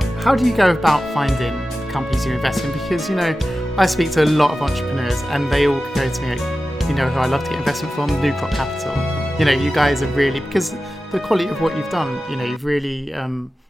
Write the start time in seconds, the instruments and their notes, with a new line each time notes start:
0.01 fingered electric bass A1, steel-string acoustic guitar A2 A4, grand piano A2 E3 A3 C#4 E4 C#5, string section E4 C#5, kick, closed hi-hat
0.43 grand piano A3 C#4 E4 C#5, closed hi-hat
0.85 grand piano A3 C#4 E4 G#4, steel-string acoustic guitar C#4 E4 A4, snare, closed hi-hat
0.90 flugelhorn E5
1.28 fingered electric bass B1, grand piano A3 C#4 E4 C#5, kick, closed hi-hat
1.70 grand piano A3 C#4 E4 C#5, steel-string acoustic guitar C#4 E4 A4, flugelhorn C#5, closed hi-hat
2.13 fingered electric bass A1, grand piano A3 C#4 E4 C#5, kick, closed hi-hat
2.55 grand piano A3 C#4 E4 C#5, steel-string acoustic guitar E4, snare, closed hi-hat
2.98 grand piano A3 C#4 E4 C#5, flugelhorn D#5, closed hi-hat
3.21 closed hi-hat
3.40 fingered electric bass B1, steel-string acoustic guitar B2 B4, grand piano B2 F#3 B3 D#4 B4, string section B4 D#5 F#5 D#6, kick, closed hi-hat
3.83 grand piano F#3 B3 D#4 B4, closed hi-hat
4.05 closed hi-hat
4.25 grand piano F#3 B3 D#4 F#4, steel-string acoustic guitar B3 D#4 B4, flugelhorn D#5, snare, closed hi-hat
4.68 fingered electric bass F#2, grand piano F#3 B3 D#4 B4, kick, closed hi-hat
5.09 grand piano F#3 B3 D#4 B4, steel-string acoustic guitar B3 D#4 B4, flugelhorn B4, kick, closed hi-hat
5.52 grand piano F#3 B3 D#4 B4, kick, closed hi-hat
5.94 fingered electric bass B1, grand piano F#3 B3 D#4 B4, steel-string acoustic guitar D#4, snare, closed hi-hat
6.37 fingered electric bass D#2, grand piano F#3 B3 D#4 C#5, flugelhorn C#5, closed hi-hat
6.80 fingered electric bass E2, grand piano B2 F#3 B3 E4 G#4, steel-string acoustic guitar E3 G#4, flugelhorn B4, string section G#5 E6, kick, closed hi-hat
7.22 grand piano F#3 B3 E4 G#4, closed hi-hat
7.65 grand piano F#3 B3 E4 B4, steel-string acoustic guitar B3 F#4 G#4, snare, closed hi-hat
8.07 fingered electric bass F#2, grand piano F#3 B3 E4 G#4, flugelhorn E5, kick, closed hi-hat
8.52 grand piano F#3 B3 E4 G#4, steel-string acoustic guitar B3 F#4 G#4, kick, snare
8.94 fingered electric bass E2, grand piano F#3 B3 E4 B4, violin section C#6, high tom
9.17 high tom
9.38 grand piano F#3 B3 E4 F#4, steel-string acoustic guitar F#4, violin section B5, mid tom
9.61 mid tom
9.82 grand piano F#3 B3 E4 F#4, floor tom
10.04 floor tom
10.25 grand piano G#2 D#3 G#3 D#4 B4, string section B4 D#5 G#5 D#6
10.69 grand piano G#3 D#4 G#4
11.11 grand piano G#3 D#4 B4, flugelhorn D#5
11.54 grand piano G#3 D#4 B4, flugelhorn C#5
11.97 grand piano G#3 D#4 B4, flugelhorn B4
12.40 grand piano G#3 D#4 B4